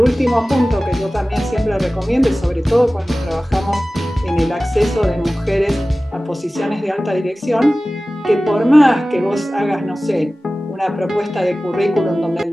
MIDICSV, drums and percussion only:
0, 0, Header, 1, 2, 480
1, 0, Start_track
1, 0, Key_signature, 4, "major"
1, 0, Tempo, 432900
1, 65, Time_signature, 4, 2, 24, 8
1, 13780, End_track
2, 0, Start_track
2, 0, Title_t, "Drums"
2, 67, Note_on_c, 9, 49, 96
2, 68, Note_on_c, 9, 36, 109
2, 72, Note_on_c, 9, 54, 78
2, 75, Note_on_c, 9, 38, 112
2, 178, Note_off_c, 9, 49, 0
2, 179, Note_off_c, 9, 36, 0
2, 183, Note_off_c, 9, 54, 0
2, 186, Note_off_c, 9, 38, 0
2, 314, Note_on_c, 9, 42, 71
2, 425, Note_off_c, 9, 42, 0
2, 542, Note_on_c, 9, 54, 83
2, 555, Note_on_c, 9, 42, 78
2, 560, Note_on_c, 9, 38, 117
2, 653, Note_off_c, 9, 54, 0
2, 666, Note_off_c, 9, 42, 0
2, 671, Note_off_c, 9, 38, 0
2, 783, Note_on_c, 9, 36, 86
2, 791, Note_on_c, 9, 42, 74
2, 894, Note_off_c, 9, 36, 0
2, 902, Note_off_c, 9, 42, 0
2, 1024, Note_on_c, 9, 36, 89
2, 1032, Note_on_c, 9, 54, 78
2, 1036, Note_on_c, 9, 42, 87
2, 1038, Note_on_c, 9, 38, 123
2, 1135, Note_off_c, 9, 36, 0
2, 1143, Note_off_c, 9, 54, 0
2, 1147, Note_off_c, 9, 42, 0
2, 1149, Note_off_c, 9, 38, 0
2, 1275, Note_on_c, 9, 42, 64
2, 1386, Note_off_c, 9, 42, 0
2, 1505, Note_on_c, 9, 42, 85
2, 1507, Note_on_c, 9, 54, 98
2, 1526, Note_on_c, 9, 38, 101
2, 1616, Note_off_c, 9, 42, 0
2, 1618, Note_off_c, 9, 54, 0
2, 1636, Note_off_c, 9, 38, 0
2, 1750, Note_on_c, 9, 36, 97
2, 1753, Note_on_c, 9, 42, 74
2, 1861, Note_off_c, 9, 36, 0
2, 1864, Note_off_c, 9, 42, 0
2, 1990, Note_on_c, 9, 54, 76
2, 1992, Note_on_c, 9, 42, 69
2, 1999, Note_on_c, 9, 38, 115
2, 2101, Note_off_c, 9, 54, 0
2, 2103, Note_off_c, 9, 42, 0
2, 2110, Note_off_c, 9, 38, 0
2, 2235, Note_on_c, 9, 42, 82
2, 2346, Note_off_c, 9, 42, 0
2, 2472, Note_on_c, 9, 54, 85
2, 2476, Note_on_c, 9, 42, 89
2, 2480, Note_on_c, 9, 38, 124
2, 2583, Note_off_c, 9, 54, 0
2, 2587, Note_off_c, 9, 42, 0
2, 2591, Note_off_c, 9, 38, 0
2, 2703, Note_on_c, 9, 36, 96
2, 2710, Note_on_c, 9, 42, 75
2, 2814, Note_off_c, 9, 36, 0
2, 2821, Note_off_c, 9, 42, 0
2, 2941, Note_on_c, 9, 36, 101
2, 2954, Note_on_c, 9, 54, 83
2, 2955, Note_on_c, 9, 42, 91
2, 2958, Note_on_c, 9, 38, 122
2, 3052, Note_off_c, 9, 36, 0
2, 3064, Note_off_c, 9, 54, 0
2, 3066, Note_off_c, 9, 42, 0
2, 3069, Note_off_c, 9, 38, 0
2, 3189, Note_on_c, 9, 42, 64
2, 3300, Note_off_c, 9, 42, 0
2, 3312, Note_on_c, 9, 38, 35
2, 3412, Note_on_c, 9, 42, 85
2, 3423, Note_off_c, 9, 38, 0
2, 3431, Note_on_c, 9, 54, 92
2, 3433, Note_on_c, 9, 38, 104
2, 3523, Note_off_c, 9, 42, 0
2, 3542, Note_off_c, 9, 54, 0
2, 3544, Note_off_c, 9, 38, 0
2, 3669, Note_on_c, 9, 42, 80
2, 3780, Note_off_c, 9, 42, 0
2, 3904, Note_on_c, 9, 36, 102
2, 3907, Note_on_c, 9, 42, 76
2, 3914, Note_on_c, 9, 38, 105
2, 3916, Note_on_c, 9, 54, 82
2, 4015, Note_off_c, 9, 36, 0
2, 4018, Note_off_c, 9, 42, 0
2, 4025, Note_off_c, 9, 38, 0
2, 4027, Note_off_c, 9, 54, 0
2, 4154, Note_on_c, 9, 42, 83
2, 4264, Note_off_c, 9, 42, 0
2, 4386, Note_on_c, 9, 54, 93
2, 4391, Note_on_c, 9, 42, 87
2, 4396, Note_on_c, 9, 38, 116
2, 4496, Note_off_c, 9, 54, 0
2, 4502, Note_off_c, 9, 42, 0
2, 4507, Note_off_c, 9, 38, 0
2, 4618, Note_on_c, 9, 36, 88
2, 4624, Note_on_c, 9, 42, 73
2, 4729, Note_off_c, 9, 36, 0
2, 4735, Note_off_c, 9, 42, 0
2, 4858, Note_on_c, 9, 36, 92
2, 4864, Note_on_c, 9, 54, 77
2, 4866, Note_on_c, 9, 42, 100
2, 4869, Note_on_c, 9, 38, 127
2, 4969, Note_off_c, 9, 36, 0
2, 4975, Note_off_c, 9, 54, 0
2, 4977, Note_off_c, 9, 42, 0
2, 4980, Note_off_c, 9, 38, 0
2, 5104, Note_on_c, 9, 42, 72
2, 5215, Note_off_c, 9, 42, 0
2, 5231, Note_on_c, 9, 38, 41
2, 5329, Note_on_c, 9, 42, 84
2, 5339, Note_on_c, 9, 54, 96
2, 5342, Note_off_c, 9, 38, 0
2, 5349, Note_on_c, 9, 38, 115
2, 5440, Note_off_c, 9, 42, 0
2, 5449, Note_off_c, 9, 54, 0
2, 5460, Note_off_c, 9, 38, 0
2, 5580, Note_on_c, 9, 36, 110
2, 5580, Note_on_c, 9, 42, 79
2, 5691, Note_off_c, 9, 36, 0
2, 5691, Note_off_c, 9, 42, 0
2, 5818, Note_on_c, 9, 42, 69
2, 5823, Note_on_c, 9, 54, 90
2, 5825, Note_on_c, 9, 38, 110
2, 5929, Note_off_c, 9, 42, 0
2, 5934, Note_off_c, 9, 54, 0
2, 5936, Note_off_c, 9, 38, 0
2, 6061, Note_on_c, 9, 42, 73
2, 6172, Note_off_c, 9, 42, 0
2, 6310, Note_on_c, 9, 42, 86
2, 6310, Note_on_c, 9, 54, 81
2, 6315, Note_on_c, 9, 38, 108
2, 6421, Note_off_c, 9, 42, 0
2, 6421, Note_off_c, 9, 54, 0
2, 6426, Note_off_c, 9, 38, 0
2, 6543, Note_on_c, 9, 36, 92
2, 6551, Note_on_c, 9, 42, 85
2, 6654, Note_off_c, 9, 36, 0
2, 6661, Note_off_c, 9, 42, 0
2, 13780, End_track
0, 0, End_of_file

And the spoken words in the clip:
último punto que yo también siempre recomiendo, y sobre todo cuando trabajamos en el acceso de mujeres a posiciones de alta dirección, que por más que vos hagas, no sé, una propuesta de currículum donde en